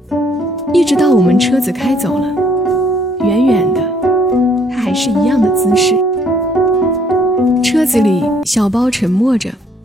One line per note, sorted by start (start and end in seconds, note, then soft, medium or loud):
0.11 0.35 D4 medium
0.39 0.64 E4 medium
0.67 0.91 D4 medium
0.95 1.19 F#4 medium
1.25 1.73 B3 medium
1.80 2.04 C#4 medium
2.09 2.32 D4 medium
2.37 2.60 F#4 medium
2.65 3.12 F#4 medium
3.20 3.44 E4 medium
3.48 3.71 F#4 medium
3.76 3.99 E4 medium
4.03 4.27 F#4 medium
4.32 4.79 B3 medium
4.87 5.10 C#4 medium
5.15 5.38 D4 medium
5.42 5.66 F#4 medium
5.71 6.18 F#4 medium
6.26 6.50 E4 medium
6.55 6.78 F#4 medium
6.82 7.05 E4 medium
7.09 7.33 F#4 medium
7.38 7.85 B3 medium
7.93 8.17 C#4 medium
8.22 8.43 D4 medium